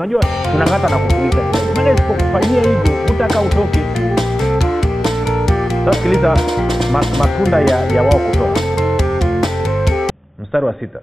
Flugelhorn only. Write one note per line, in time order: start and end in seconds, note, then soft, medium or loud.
0.44 0.57 F4 medium
0.56 0.88 G4 medium
0.88 1.10 A4 medium
1.09 1.32 F4 medium
1.31 1.54 G4 medium
1.52 1.74 A4 loud
1.75 1.96 A4 medium
1.95 2.17 G4 loud
2.17 2.41 F4 medium
2.40 2.62 A4 loud
2.64 2.84 C5 loud
2.83 3.50 G4 medium
3.98 4.06 F4 medium
4.09 4.42 G4 medium
4.40 4.61 A4 medium
4.61 4.81 F4 loud
4.82 5.03 G4 medium
5.04 5.25 A4 loud
5.26 5.46 A4 loud
5.48 5.68 G4 loud
5.69 5.94 F4 medium
5.92 6.14 A4 loud
6.12 6.36 A#4 loud
6.35 7.01 F4 medium
7.44 7.50 F4 medium
7.55 7.90 G4 medium
7.88 8.10 A4 medium
8.11 8.35 F4 loud
8.34 8.57 G4 medium
8.55 8.75 A4 loud
8.76 9.01 A4 medium
9.00 9.23 G4 loud
9.21 9.46 F4 medium
9.45 9.68 A4 loud
9.67 9.88 C5 loud
9.90 10.10 G4 loud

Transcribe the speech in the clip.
Unajua tunang'ata na kupuliza kidogo. Maana isipokufanyia hivyo hutaka utoke. Sasa sikiliza matunda ya, ya wao kutoa. Mstari wa sita